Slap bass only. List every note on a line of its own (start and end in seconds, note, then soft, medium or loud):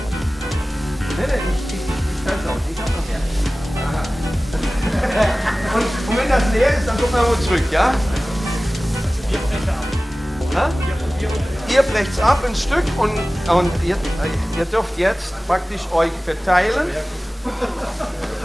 0.12 0.50 D2 loud
0.51 0.97 D2 loud
1.00 1.26 F#2 loud
1.88 2.26 D2 loud
2.28 2.56 D2 medium
3.46 3.91 E1 loud
3.94 4.50 E1 loud
4.82 5.21 A1 loud
5.22 5.67 G2 loud
8.16 8.61 A1 loud
8.65 9.20 A1 loud
9.53 9.91 D2 loud
9.93 10.38 D2 loud
11.88 12.14 F#2 loud
12.87 13.32 E1 loud
13.35 13.74 E1 loud
13.74 13.91 D#1 loud
14.24 14.62 A1 loud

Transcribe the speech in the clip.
Nee, nee, ich, ich, ich teile es aus. Ich habe noch mehr. und, und wenn das leer ist, dann kommt man mal zurück, ja? Also, also wir brechen ab. Wir, wir ihr brecht es ab ein Stück und, und ihr, ihr dürft jetzt praktisch euch verteilen.